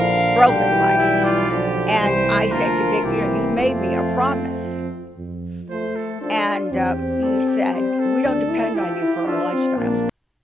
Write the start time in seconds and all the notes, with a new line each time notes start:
Already playing: A#1 D3 F3 A#4 F5
0.46 B1 D3 G3 G4 G5
0.73 E3
0.98 G3 E4
1.23 F4 D5
1.50 D3 F3 G4
2.00 C2 E3 G3 G4 C5
2.26 A3
2.51 D2 F3 A#3 F4 A#4
3.04 C2 E3 A#3 C4 G4
3.56 F2 F3 A3 C4 F4
5.17 F2
5.69 F3 A3 C5
5.96 A4
6.21 F3 D4 A4 C5
6.47 F4
6.71 E2 C4 G4
6.97 C4
7.23 G3 A4 C5
7.48 G4
7.74 G3 C4 C5
7.99 A4
8.25 D2 D4
8.50 E4
8.75 F3 F4 G4 A4
9.02 E4
9.26 F3 D4 F4 A4
9.53 C4
9.76 A#1 A#3 D4